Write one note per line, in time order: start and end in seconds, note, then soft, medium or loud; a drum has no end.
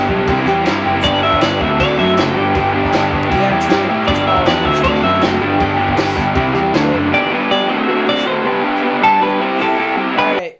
0.08 0.27 B1 medium
0.08 0.26 G2 medium
0.08 0.26 D3 medium
0.08 0.26 G3 medium
0.08 0.27 B3 medium
0.08 0.27 D4 loud
0.08 0.27 G4 loud
0.08 kick medium
0.27 0.45 C2 medium
0.27 0.45 C3 medium
0.27 0.45 G3 medium
0.27 0.46 C4 medium
0.27 0.46 E4 loud
0.27 0.47 G4 medium
0.27 kick loud
0.27 crash medium
0.45 0.64 E2 medium
0.45 0.63 C3 medium
0.45 0.64 G3 medium
0.45 0.65 C4 medium
0.45 0.65 E4 medium
0.45 0.65 G4 medium
0.45 clap medium
0.65 0.83 G2 medium
0.65 0.83 C3 medium
0.65 0.84 G3 loud
0.65 0.84 C4 loud
0.65 0.85 E4 loud
0.65 0.85 G4 loud
0.65 snare loud
0.65 clap loud
0.65 crash medium
0.84 1.02 F#1 medium
0.84 1.02 C3 medium
0.84 1.02 G3 medium
0.84 1.03 C4 medium
0.84 1.03 E4 loud
0.84 1.03 G4 medium
1.02 1.40 G1 loud
1.02 1.21 G2 loud
1.02 1.21 D3 loud
1.02 1.22 G3 loud
1.02 1.22 B3 loud
1.02 1.22 D4 loud
1.02 1.23 G4 loud
1.02 1.22 D5 loud
1.02 kick loud
1.02 crash medium
1.22 1.39 G2 medium
1.22 1.40 D3 medium
1.22 1.40 G3 medium
1.22 1.40 B3 medium
1.22 1.41 D4 medium
1.22 1.42 G4 loud
1.22 1.41 E5 medium
1.32 kick medium
1.40 1.59 G1 medium
1.40 1.59 G2 medium
1.40 1.58 D3 loud
1.40 1.59 G3 loud
1.40 1.59 B3 loud
1.40 1.60 D4 loud
1.40 1.60 G4 loud
1.40 1.61 D5 loud
1.40 snare loud
1.40 clap loud
1.40 crash medium
1.59 1.78 D2 medium
1.59 1.77 D3 medium
1.59 1.78 A3 loud
1.59 1.78 C4 loud
1.59 1.78 F#4 loud
1.59 1.79 E5 medium
1.59 kick medium
1.78 1.98 D2 medium
1.78 1.96 D3 medium
1.78 1.97 A3 loud
1.78 1.97 C4 medium
1.78 1.97 F#4 medium
1.78 1.98 D5 loud
1.78 kick loud
1.78 crash medium
1.97 2.17 F#2 medium
1.97 2.14 D3 medium
1.97 2.16 A3 medium
1.97 2.15 C4 medium
1.97 2.16 F#4 medium
1.97 2.19 E5 loud
2.15 2.35 F#1 medium
2.15 2.34 D3 loud
2.15 2.35 A3 loud
2.15 2.35 C4 loud
2.15 2.35 F#4 loud
2.15 3.29 G5 loud
2.15 snare loud
2.15 clap medium
2.15 crash medium
2.35 2.54 G1 medium
2.35 2.53 G2 loud
2.35 2.53 D3 loud
2.35 2.54 G3 loud
2.35 2.54 B3 loud
2.35 2.55 D4 loud
2.35 2.55 G4 loud
2.54 2.91 G1 loud
2.54 2.72 G2 loud
2.54 2.72 D3 loud
2.54 2.73 G3 loud
2.54 2.73 B3 loud
2.54 2.74 D4 loud
2.54 2.74 G4 loud
2.54 kick loud
2.54 crash medium
2.73 2.91 G2 medium
2.73 2.91 D3 medium
2.73 2.91 G3 medium
2.73 2.92 B3 loud
2.73 2.92 D4 loud
2.73 2.93 G4 loud
2.84 kick medium
2.84 snare soft
2.92 3.11 G1 medium
2.92 3.09 G2 loud
2.92 3.10 D3 loud
2.92 3.10 G3 loud
2.92 3.11 B3 loud
2.92 3.11 D4 medium
2.92 3.12 G4 loud
2.92 snare loud
2.92 clap loud
2.92 crash medium
3.10 3.30 G1 medium
3.10 3.29 G2 medium
3.10 3.28 D3 medium
3.10 3.28 G3 medium
3.10 3.29 B3 medium
3.10 3.30 D4 medium
3.10 3.30 G4 loud
3.10 kick medium
3.29 3.50 C2 loud
3.29 3.48 C3 medium
3.29 3.48 G3 medium
3.29 3.48 C4 loud
3.29 3.49 E4 medium
3.29 3.49 G4 loud
3.29 kick loud
3.29 crash medium
3.49 3.68 E2 medium
3.49 3.67 C3 medium
3.49 3.68 G3 medium
3.49 3.68 C4 medium
3.49 3.69 E4 medium
3.49 3.69 G4 loud
3.69 3.87 G2 medium
3.69 3.87 C3 loud
3.69 3.87 G3 medium
3.69 3.88 C4 loud
3.69 3.88 E4 loud
3.69 3.88 G4 loud
3.69 snare loud
3.69 clap loud
3.69 crash medium
3.88 4.06 A2 medium
3.88 4.06 C3 medium
3.88 4.06 G3 medium
3.88 4.07 C4 medium
3.88 4.07 E4 medium
3.88 4.07 G4 medium
4.07 4.44 G1 loud
4.07 4.25 G2 loud
4.07 4.25 D3 loud
4.07 4.25 G3 loud
4.07 4.26 B3 loud
4.07 4.26 D4 loud
4.07 4.27 G4 loud
4.07 4.26 D5 loud
4.07 kick loud
4.07 crash medium
4.26 4.44 G2 medium
4.26 4.45 D3 medium
4.26 4.45 G3 medium
4.26 4.45 B3 medium
4.26 4.45 D4 medium
4.26 4.46 G4 loud
4.26 4.45 E5 medium
4.37 kick medium
4.45 4.64 E2 medium
4.45 4.63 G2 medium
4.45 4.63 D3 medium
4.45 4.64 G3 loud
4.45 4.64 B3 loud
4.45 4.64 D4 loud
4.45 4.64 G4 loud
4.45 4.65 D5 loud
4.45 snare loud
4.45 clap loud
4.45 crash medium
4.64 4.83 D2 medium
4.64 4.82 D3 medium
4.64 4.83 A3 loud
4.64 4.83 C4 loud
4.64 4.84 F#4 loud
4.64 4.83 E5 medium
4.64 kick medium
4.83 5.02 D2 loud
4.83 5.02 D3 medium
4.83 5.03 A3 medium
4.83 5.02 C4 medium
4.83 5.03 F#4 loud
4.83 5.02 D5 loud
4.83 kick loud
4.83 crash medium
4.95 snare soft
5.03 5.21 F#2 medium
5.03 5.20 D3 medium
5.03 5.21 A3 medium
5.03 5.20 C4 medium
5.03 5.21 F#4 loud
5.03 5.23 E5 medium
5.21 5.40 F#1 medium
5.21 5.39 D3 medium
5.21 5.40 A3 loud
5.21 5.39 C4 loud
5.21 5.40 F#4 loud
5.21 6.33 G5 medium
5.21 snare loud
5.21 clap medium
5.21 crash medium
5.39 5.59 G1 medium
5.39 5.57 G2 loud
5.39 5.58 D3 loud
5.39 5.58 G3 medium
5.39 5.58 B3 loud
5.39 5.59 D4 loud
5.39 5.59 G4 loud
5.58 5.96 G1 loud
5.58 5.76 G2 loud
5.58 5.76 D3 loud
5.58 5.77 G3 loud
5.58 5.77 B3 loud
5.58 5.77 D4 loud
5.58 5.78 G4 loud
5.58 kick loud
5.58 crash medium
5.77 5.94 G2 medium
5.77 5.94 D3 medium
5.77 5.95 G3 medium
5.77 5.95 B3 loud
5.77 5.96 D4 loud
5.77 5.96 G4 loud
5.88 kick medium
5.95 6.16 G1 medium
5.95 6.13 G2 medium
5.95 6.14 D3 medium
5.95 6.15 G3 medium
5.95 6.15 B3 loud
5.95 6.16 D4 medium
5.95 6.16 G4 loud
5.95 snare loud
5.95 clap medium
5.95 crash medium
6.15 6.35 G1 medium
6.15 6.34 G2 medium
6.15 6.34 D3 medium
6.15 6.34 G3 loud
6.15 6.34 B3 medium
6.15 6.35 D4 medium
6.15 6.35 G4 loud
6.15 kick medium
6.35 6.54 C2 loud
6.35 6.52 C3 medium
6.35 6.52 G3 medium
6.35 6.53 C4 loud
6.35 6.54 E4 loud
6.35 6.54 G4 medium
6.35 kick loud
6.35 crash medium
6.53 6.73 E2 medium
6.53 6.72 C3 medium
6.53 6.72 G3 medium
6.53 6.72 C4 medium
6.53 6.73 E4 medium
6.53 6.73 G4 medium
6.53 clap medium
6.73 6.92 D2 medium
6.73 6.91 D3 medium
6.73 6.92 F#3 medium
6.73 6.92 A3 loud
6.73 6.92 D4 loud
6.73 snare loud
6.73 clap loud
6.73 crash medium
6.92 7.11 F#1 medium
6.92 7.10 D3 medium
6.92 7.11 F#3 medium
6.92 7.11 A3 medium
6.92 7.11 D4 loud
7.11 7.29 G2 medium
7.11 7.29 D3 loud
7.11 7.30 G3 loud
7.11 7.30 B3 loud
7.11 7.31 D4 loud
7.11 7.31 G4 loud
7.11 7.33 D5 loud
7.30 7.48 G2 medium
7.30 7.49 D3 medium
7.30 7.49 G3 medium
7.30 7.50 B3 medium
7.30 7.50 D4 medium
7.30 7.50 G4 loud
7.30 7.51 B4 medium
7.50 7.68 G2 medium
7.50 7.68 D3 medium
7.50 7.68 G3 medium
7.50 7.68 B3 loud
7.50 7.68 D4 loud
7.50 7.68 G4 medium
7.50 7.69 D5 medium
7.69 7.86 D3 loud
7.69 7.87 A3 medium
7.69 7.87 C4 loud
7.69 7.87 F#4 loud
7.69 8.08 E5 loud
7.87 8.05 D3 medium
7.87 8.06 A3 medium
7.87 8.06 C4 loud
7.87 8.06 F#4 medium
8.06 8.23 D3 medium
8.06 8.25 A3 medium
8.06 8.24 C4 medium
8.06 8.25 F#4 medium
8.06 8.27 D5 loud
8.24 8.43 D3 medium
8.24 8.44 A3 medium
8.24 8.43 C4 loud
8.24 8.44 F#4 loud
8.24 8.47 C5 medium
8.44 8.61 G2 loud
8.44 8.61 D3 loud
8.44 8.61 G3 medium
8.44 8.62 B3 loud
8.44 8.62 D4 loud
8.44 8.63 G4 loud
8.44 9.04 B4 loud
8.62 8.80 G2 loud
8.62 8.81 D3 loud
8.62 8.81 G3 loud
8.62 8.81 B3 loud
8.62 8.82 D4 loud
8.62 8.82 G4 loud
8.81 9.00 G2 medium
8.81 9.00 D3 medium
8.81 9.01 G3 medium
8.81 9.01 B3 medium
8.81 9.02 D4 loud
8.81 9.01 G4 loud
9.01 9.19 G2 medium
9.01 9.19 D3 loud
9.01 9.20 G3 loud
9.01 9.20 B3 loud
9.01 9.20 D4 loud
9.01 9.20 G4 loud
9.01 9.22 A4 loud
9.20 9.38 G2 medium
9.20 9.38 D3 medium
9.20 9.39 G3 loud
9.20 9.39 B3 medium
9.20 9.39 D4 loud
9.20 9.39 G4 loud
9.20 9.41 B4 medium
9.39 9.57 C3 medium
9.39 9.58 G3 medium
9.39 9.58 C4 loud
9.39 9.59 E4 loud
9.39 9.59 G4 loud
9.39 9.60 C5 loud
9.59 9.76 C3 medium
9.59 9.76 G3 medium
9.59 9.76 C4 medium
9.59 9.77 E4 medium
9.59 9.78 G4 medium
9.59 9.96 A4 loud
9.77 9.95 C3 loud
9.77 9.95 G3 loud
9.77 9.96 C4 loud
9.77 9.96 E4 loud
9.77 9.96 G4 loud
9.96 10.14 C3 medium
9.96 10.14 G3 medium
9.96 10.15 C4 loud
9.96 10.15 E4 loud
9.96 10.15 G4 medium
10.15 10.31 G2 loud
10.15 10.32 D3 loud
10.15 10.32 G3 loud
10.15 10.33 B3 loud
10.15 10.34 D4 loud
10.15 10.34 G4 loud
10.15 10.38 B4 loud
10.33 10.39 G2 loud
10.33 10.39 D3 medium
10.33 10.39 G3 loud
10.33 10.39 B3 medium
10.33 10.39 D4 loud
10.33 10.39 G4 loud